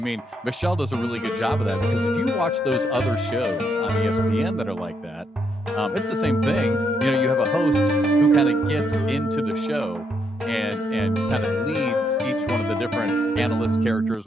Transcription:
0.03 darbuka tek
0.18 darbuka ka
0.33 darbuka tek
0.47 darbuka ka
0.62 darbuka dum
0.78 darbuka ka
0.93 oud A#3, shakuhachi A#4, darbuka tek
1.17 oud A#3
1.21 oud A3, shakuhachi A4
1.51 darbuka dum
1.67 oud C4, shakuhachi C5
1.81 oud A#3, shakuhachi A#4, darbuka dum
2.26 oud C4, shakuhachi C5
2.40 darbuka tek
2.70 oud D4, darbuka ka
2.85 darbuka ka
2.94 oud F4
3.00 oud E4, shakuhachi E5, darbuka dum
3.14 darbuka ka
3.29 darbuka tek
3.44 oud D4, shakuhachi D5
3.59 oud A#3, shakuhachi A#4
3.88 oud A3, shakuhachi A4, darbuka dum
4.18 darbuka dum
4.34 shakuhachi A4
4.47 darbuka ka
4.77 darbuka tek
5.07 darbuka ka
5.22 darbuka ka
5.36 darbuka dum
5.52 darbuka ka
5.66 oud A#3, shakuhachi A#4, darbuka tek
5.94 oud A3, shakuhachi A4
6.25 darbuka dum
6.43 oud C4
6.54 oud A#3, shakuhachi A#4, darbuka dum
6.84 darbuka ka
6.98 oud C4, shakuhachi C5
7.14 darbuka tek
7.44 oud D4, darbuka ka
7.59 darbuka ka
7.73 oud C4, shakuhachi C5, darbuka dum
7.89 oud D4
8.03 oud D4, shakuhachi D5, darbuka tek
8.18 darbuka ka
8.32 oud A#3, shakuhachi A#4
8.48 darbuka ka
8.63 darbuka dum
8.76 oud A3, shakuhachi A4
8.91 oud A3, shakuhachi A4, darbuka dum
8.98 shakuhachi G4
9.05 shakuhachi A4
9.23 darbuka ka
9.49 shakuhachi A4, darbuka tek
9.66 darbuka ka
9.81 darbuka tek
9.95 darbuka ka
10.10 darbuka dum
10.26 darbuka ka
10.40 oud A#3, shakuhachi A#4, darbuka tek
10.70 oud A3, shakuhachi A4
10.99 darbuka dum
11.16 oud C4
11.29 oud A#3, shakuhachi A#4, darbuka dum
11.36 oud A3
11.43 oud A#3, shakuhachi A#4
11.58 darbuka ka
11.73 oud C4, shakuhachi C5
11.88 darbuka tek
12.17 oud D4, shakuhachi D5, darbuka ka
12.47 oud E4, shakuhachi E5, darbuka dum
12.61 darbuka ka
12.76 darbuka tek
12.92 oud D4
13.07 oud A#3, shakuhachi A#4
13.29 shakuhachi A#4
13.35 oud A3, shakuhachi A4, darbuka dum
13.65 darbuka dum
13.95 darbuka ka

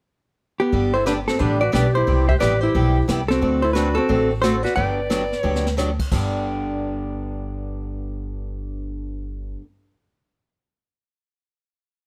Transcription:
0.60 hollow-body jazz guitar B3 G4
0.72 upright bass G1, steel-string acoustic guitar D3 G3 B3 D4 G4, brush sweep, kick
0.94 hollow-body jazz guitar E4 C5, clarinet A4
1.06 steel-string acoustic guitar D3 G3 B3 D4 G4, hollow-body jazz guitar D4 B4, clarinet G4, snare, hi-hat pedal
1.27 hollow-body jazz guitar C4 A4, clarinet F#4, snare
1.38 upright bass A1, steel-string acoustic guitar D3 G3 B3 D4 G4, hollow-body jazz guitar D4 B4, clarinet G4, brush sweep, kick
1.61 hollow-body jazz guitar F#4 D5, clarinet B4
1.72 upright bass B1, steel-string acoustic guitar D3 G3 B3 D4 G4, hollow-body jazz guitar G4 D5, clarinet B4, snare, hi-hat pedal
1.93 clarinet G4, hollow-body jazz guitar C5
1.97 hollow-body jazz guitar E4
2.07 upright bass C2, steel-string acoustic guitar C3 G3 B3 E4 G4, brush sweep, kick
2.27 hollow-body jazz guitar G4 E5, clarinet C5, kick
2.39 upright bass A1, steel-string acoustic guitar C3 G3 B3 E4 G4, clarinet B4, hollow-body jazz guitar D5, snare, hi-hat pedal
2.43 hollow-body jazz guitar G4
2.61 hollow-body jazz guitar E4 C5, clarinet G4
2.75 upright bass B1, steel-string acoustic guitar C3 G3 B3 E4 G4, brush sweep, kick
3.08 upright bass C2, steel-string acoustic guitar C3 G3 B3 E4 G4, snare, hi-hat pedal
3.28 hollow-body jazz guitar C4 A4, clarinet F#4, snare
3.42 upright bass D2, steel-string acoustic guitar D3 A3 C4 F#4 A4, brush sweep, kick
3.62 hollow-body jazz guitar E4 C5, clarinet A4
3.73 steel-string acoustic guitar D3 A3 C4 F#4 A4, hollow-body jazz guitar D4 B4, clarinet F#4, snare, hi-hat pedal
3.95 hollow-body jazz guitar C4 A4, clarinet F#4
4.09 upright bass A1, steel-string acoustic guitar D3 A3 C4 F#4 A4, brush sweep, kick
4.42 steel-string acoustic guitar D3 A3 C4 F#4 A4, hollow-body jazz guitar F#4 C5, clarinet A4, snare, hi-hat pedal
4.63 hollow-body jazz guitar F#4 D5, clarinet B4, snare
4.75 upright bass G1, steel-string acoustic guitar D3 F#3 B3 D4 G4, hollow-body jazz guitar B4 G5, clarinet D5, brush sweep, kick
5.10 steel-string acoustic guitar D3 F#3 B3 D4 G4, snare, hi-hat pedal
5.32 snare
5.41 upright bass D2, steel-string acoustic guitar D3 F#3 B3 D4 G4, clarinet C#5, hollow-body jazz guitar F#5
5.55 snare
5.66 snare
5.77 steel-string acoustic guitar D3 F#3 B3 D4 G4, snare, hi-hat pedal
5.99 kick, crash
6.11 upright bass G1, steel-string acoustic guitar G2 D3 B3 D4 G4, kick, crash

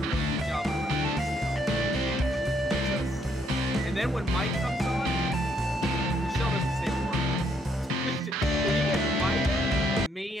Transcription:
0.12 picked electric bass D2, distorted electric guitar D3 A3 D4, kick, open hi-hat
0.38 picked electric bass D2, lead electric guitar E5, open hi-hat
0.54 lead electric guitar F5
0.64 picked electric bass D2, lead electric guitar G5, snare, open hi-hat
0.90 picked electric bass D2, distorted electric guitar D3 A3 D4, open hi-hat
1.05 lead electric guitar A5
1.16 picked electric bass D2, lead electric guitar F5, open hi-hat
1.41 picked electric bass C2, open hi-hat
1.56 lead electric guitar D5
1.67 picked electric bass A#1, distorted electric guitar D3 A3 D4, snare, open hi-hat
1.93 picked electric bass C2, distorted electric guitar C3 G3 C4, lead electric guitar C5, open hi-hat
2.19 picked electric bass C2, lead electric guitar D5, kick, open hi-hat
2.45 picked electric bass C2, open hi-hat
2.70 picked electric bass C2, distorted electric guitar C3 G3 C4, snare, open hi-hat
2.96 picked electric bass C2, open hi-hat
3.23 picked electric bass C2, open hi-hat
3.49 picked electric bass C2, distorted electric guitar C3 G3 C4, open hi-hat
3.74 picked electric bass C2, snare, open hi-hat
4.01 picked electric bass C2, open hi-hat
4.27 picked electric bass C2, distorted electric guitar F2 C3 F3, kick, open hi-hat
4.53 picked electric bass C2, lead electric guitar E5, open hi-hat
4.67 lead electric guitar F5
4.80 picked electric bass C2, lead electric guitar G5, snare, open hi-hat
5.05 picked electric bass C2, distorted electric guitar F2 C3 F3, open hi-hat
5.32 picked electric bass C2, lead electric guitar A5, open hi-hat
5.57 picked electric bass A#1, open hi-hat
5.82 picked electric bass C2, distorted electric guitar F2 C3 F3, snare, open hi-hat
6.09 picked electric bass C2, snare, open hi-hat
6.35 picked electric bass C2, distorted electric guitar F2 C3 F3, kick, open hi-hat
6.61 picked electric bass C2, open hi-hat
6.86 picked electric bass C2, snare, open hi-hat
7.13 picked electric bass C2, distorted electric guitar F2 C3 F3, open hi-hat
7.38 picked electric bass C2, open hi-hat
7.65 picked electric bass C2, open hi-hat
7.90 distorted electric guitar F2 C3 F3
8.42 picked electric bass D2, distorted electric guitar D3 A3 D4, lead electric guitar D5, kick, crash
8.67 picked electric bass D2, distorted electric guitar D3 A3 D4, lead electric guitar D5, crash
8.93 picked electric bass D2, distorted electric guitar D3 A3 D4, lead electric guitar E5, snare, crash
9.19 picked electric bass E1, distorted electric guitar C3 G3 C4, crash
9.45 picked electric bass E1, distorted electric guitar C3 G3 C4, lead electric guitar E5, kick, crash
9.71 picked electric bass D2, distorted electric guitar C3 G3 C4, kick, snare, crash
9.96 picked electric bass G1, distorted electric guitar C3 G3 C4, snare, crash

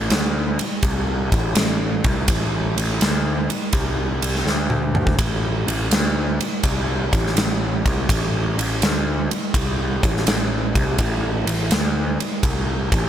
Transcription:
0.10 picked electric bass D2, snare, ride
0.59 muted picked electric bass stroke, ride
0.83 picked electric bass C2, kick, ride
1.32 picked electric bass A1, kick, ride
1.55 picked electric bass A1, snare, ride
2.04 picked electric bass C2, kick, ride
2.28 picked electric bass A1, kick, ride
2.77 picked electric bass A1, ride
3.01 picked electric bass D2, snare, ride
3.50 muted picked electric bass stroke, ride
3.73 picked electric bass C2, kick, ride
4.22 ride
4.35 snare
4.46 picked electric bass D2, snare
4.70 mid tom
4.95 mid tom
5.07 kick
5.18 picked electric bass A1, kick, ride
5.67 picked electric bass A1, ride
5.91 picked electric bass D2, snare, ride
6.40 muted picked electric bass stroke, ride
6.63 picked electric bass C2, kick, ride
7.13 picked electric bass A1, kick, ride
7.27 snare
7.37 picked electric bass A1, snare, ride
7.85 picked electric bass C2, kick, ride
8.09 picked electric bass A1, kick, ride
8.58 picked electric bass A1, ride
8.82 picked electric bass D2, snare, ride
9.31 muted picked electric bass stroke, ride
9.54 picked electric bass C2, kick, ride
10.03 picked electric bass A1, kick, ride
10.17 snare
10.27 picked electric bass A1, snare, ride
10.75 picked electric bass C2, kick, ride
10.98 picked electric bass A1, kick, ride
11.47 picked electric bass A1, ride
11.71 picked electric bass D2, snare, ride
12.20 muted picked electric bass stroke, ride
12.43 picked electric bass C2, kick, ride
12.92 picked electric bass A1, kick, ride

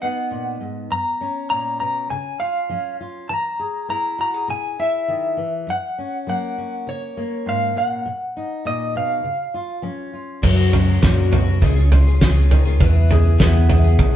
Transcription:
Already playing: steel-string acoustic guitar F#2 D#4
0.02 steel-string acoustic guitar B3, clean electric guitar F#5
0.31 steel-string acoustic guitar A#2
0.61 steel-string acoustic guitar G#2
0.91 steel-string acoustic guitar F#2, clean electric guitar A#5
1.21 steel-string acoustic guitar C#4
1.50 steel-string acoustic guitar A#2, clean electric guitar A#5
1.80 steel-string acoustic guitar B2, clean electric guitar A#5
2.10 steel-string acoustic guitar C#3, clean electric guitar G#5
2.40 steel-string acoustic guitar F4, clean electric guitar F5
2.69 steel-string acoustic guitar F3 C#4
3.01 steel-string acoustic guitar F4
3.29 steel-string acoustic guitar E3, clean electric guitar A#5
3.60 steel-string acoustic guitar G#4
3.88 steel-string acoustic guitar B3 E4, clean electric guitar A#5
4.18 steel-string acoustic guitar F#4, clean electric guitar A#5
4.34 steel-string acoustic guitar G#4
4.48 steel-string acoustic guitar B2, clean electric guitar G#5
4.79 steel-string acoustic guitar E4, clean electric guitar E5
5.08 steel-string acoustic guitar D#3
5.37 steel-string acoustic guitar E3
5.67 steel-string acoustic guitar F#2, clean electric guitar F#5
5.98 steel-string acoustic guitar C#4
6.27 steel-string acoustic guitar F#3 A#3, clean electric guitar F#5
6.58 steel-string acoustic guitar C#4
6.87 steel-string acoustic guitar C#3, clean electric guitar C#5
7.17 steel-string acoustic guitar A#3
7.46 steel-string acoustic guitar G#2, clean electric guitar F5
7.75 steel-string acoustic guitar A#2, clean electric guitar F#5
8.06 steel-string acoustic guitar B2
8.37 steel-string acoustic guitar D#4
8.65 steel-string acoustic guitar A#2, clean electric guitar D#5
8.95 steel-string acoustic guitar B2, clean electric guitar F5
9.24 steel-string acoustic guitar C#3
9.54 steel-string acoustic guitar F4
9.82 steel-string acoustic guitar F3 C#4
10.13 steel-string acoustic guitar F4
10.42 steel-string acoustic guitar F#2, fingered electric bass F#2, twelve-string acoustic guitar F#2 C#3 F#3 C#4 F#4 A#4, kick, floor tom, crash
10.72 twelve-string acoustic guitar F#3 C#4 F#4 A#4, steel-string acoustic guitar C#4, floor tom
11.02 twelve-string acoustic guitar F#2 C#3 F#3 C#4 F#4 A#4, fingered electric bass F#2, steel-string acoustic guitar A#2, kick, snare, floor tom
11.31 steel-string acoustic guitar B2, twelve-string acoustic guitar F#3 C#4 F#4 A#4, floor tom
11.61 fingered electric bass C#2, steel-string acoustic guitar C#3, twelve-string acoustic guitar C#3 G#3 C#4 F4 G#4, kick, floor tom
11.76 twelve-string acoustic guitar C#4 F4 G#4
11.91 twelve-string acoustic guitar G#3 C#4 F4, steel-string acoustic guitar F4, floor tom
11.95 twelve-string acoustic guitar G#4
12.07 twelve-string acoustic guitar C#4 F4 G#4
12.21 steel-string acoustic guitar C#3, twelve-string acoustic guitar C#3 G#3 C#4 F4 G#4, kick, snare, floor tom
12.50 steel-string acoustic guitar D#3, twelve-string acoustic guitar G#3 C#4 F4 G#4, floor tom
12.65 twelve-string acoustic guitar C#4 F4 G#4
12.80 fingered electric bass E2, steel-string acoustic guitar E3, twelve-string acoustic guitar E3 B3 E4 G#4, kick, floor tom
13.09 twelve-string acoustic guitar E3 B3 E4 G#4, steel-string acoustic guitar G#4, floor tom
13.38 fingered electric bass E2, twelve-string acoustic guitar E3 B3 E4 G#4, steel-string acoustic guitar B3 G#4, kick, snare, floor tom
13.69 twelve-string acoustic guitar E3 B3 E4 G#4, steel-string acoustic guitar G#4, floor tom
13.84 twelve-string acoustic guitar B3 E4 G#4
13.99 fingered electric bass B1, steel-string acoustic guitar G#4, kick, floor tom

